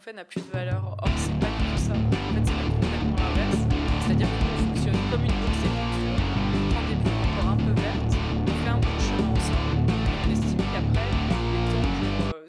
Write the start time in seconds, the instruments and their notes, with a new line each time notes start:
0.36 snare
0.54 high tom
0.71 mid tom
1.05 picked electric bass D1, distorted electric guitar D2 A2 D3, string section D3 A3 D4 F#4, kick, crash
1.24 picked electric bass D1, distorted electric guitar D2 A2
1.42 picked electric bass A1, distorted electric guitar A2 E3 A3, snare, crash
1.58 picked electric bass D1, distorted electric guitar D2 A2 D3, kick
1.77 picked electric bass D1, distorted electric guitar D2 A2, kick, crash
1.94 picked electric bass D1, distorted electric guitar D2 A2
2.12 picked electric bass G1, distorted electric guitar G2 D3 G3, snare, crash
2.30 picked electric bass D1, distorted electric guitar D2 A2
2.47 picked electric bass D1, distorted electric guitar D2 A2 D3, kick, crash
2.64 picked electric bass D1, distorted electric guitar D2 A2
2.82 picked electric bass D#1, distorted electric guitar D#2 A#2 D#3, snare, crash
3.00 picked electric bass D1, distorted electric guitar D2 A2
3.17 picked electric bass D1, distorted electric guitar D2 A2 D3, kick, crash
3.35 picked electric bass G1, distorted electric guitar G2 D3 G3, kick
3.52 picked electric bass D1, distorted electric guitar D2 A2, snare, crash
3.70 picked electric bass D1, distorted electric guitar D2 A2 D3, kick
3.88 picked electric bass D1, distorted electric guitar D2 A2 D3, kick, crash
4.05 picked electric bass D1, distorted electric guitar D2 A2
4.22 picked electric bass A1, distorted electric guitar A2 E3 A3, snare, crash
4.40 picked electric bass D1, distorted electric guitar D2 A2 D3, kick
4.58 picked electric bass D1, distorted electric guitar D2 A2, kick, crash
4.75 picked electric bass D1, distorted electric guitar D2 A2
4.93 picked electric bass G1, distorted electric guitar G2 D3 G3, snare, crash
5.11 picked electric bass D1, distorted electric guitar D2 A2
5.29 picked electric bass G1, distorted electric guitar G2 D3 G3, kick, crash
5.46 picked electric bass D1, distorted electric guitar D2 A2 D3, kick
5.63 picked electric bass A#1, distorted electric guitar A#2 F3 A#3, string section F3 A#3 F4, snare, crash
6.00 crash
6.16 picked electric bass F#1, distorted electric guitar F#2 C#3 F#3, string section D3 A3 D4 F#4, kick
6.35 picked electric bass G1, distorted electric guitar G2 D3 G3, string section G3 G4, high tom
6.54 snare
6.70 picked electric bass D1, distorted electric guitar D2 A2 D3, string section D3 A3 F#4, kick, crash
6.87 picked electric bass D1, distorted electric guitar D2 A2
7.05 picked electric bass A1, distorted electric guitar A2 E3 A3, snare, crash
7.23 picked electric bass D1, distorted electric guitar D2 A2 D3, kick
7.40 picked electric bass D1, distorted electric guitar D2 A2, kick, crash
7.59 picked electric bass D1, distorted electric guitar D2 A2
7.76 picked electric bass G1, distorted electric guitar G2 D3 G3, snare, crash
7.94 picked electric bass D1, distorted electric guitar D2 A2
8.12 picked electric bass D1, distorted electric guitar D2 A2 D3, kick, crash
8.29 picked electric bass D1, distorted electric guitar D2 A2
8.47 picked electric bass D#1, distorted electric guitar D#2 A#2 D#3, snare, crash
8.65 picked electric bass D1, distorted electric guitar D2 A2
8.82 picked electric bass D1, distorted electric guitar D2 A2 D3, kick, crash
9.01 picked electric bass G1, distorted electric guitar G2 D3 G3, kick
9.18 picked electric bass D1, distorted electric guitar D2 A2, snare, crash
9.36 picked electric bass D1, distorted electric guitar D2 A2 D3, kick
9.53 picked electric bass D1, distorted electric guitar D2 A2 D3, kick, crash
9.71 picked electric bass D1, distorted electric guitar D2 A2
9.88 picked electric bass A1, distorted electric guitar A2 E3 A3, snare, crash
10.06 picked electric bass D1, distorted electric guitar D2 A2 D3, kick
10.23 picked electric bass D1, distorted electric guitar D2 A2, kick, crash
10.42 picked electric bass D1, distorted electric guitar D2 A2
10.59 picked electric bass G1, distorted electric guitar G2 D3 G3, snare, crash
10.77 picked electric bass D1, distorted electric guitar D2 A2
10.94 picked electric bass G1, distorted electric guitar G2 D3 G3, kick, crash
11.12 picked electric bass D1, distorted electric guitar D2 A2 D3, kick
11.29 picked electric bass A#1, distorted electric guitar A#2 F3 A#3, string section F3 A#3 F4, snare, crash
11.66 crash
11.84 picked electric bass F#1, distorted electric guitar F#2 C#3 F#3, string section D3 A3 D4 F#4, kick
12.00 picked electric bass G1, distorted electric guitar G2 D3 G3, string section G3 G4, snare
12.19 snare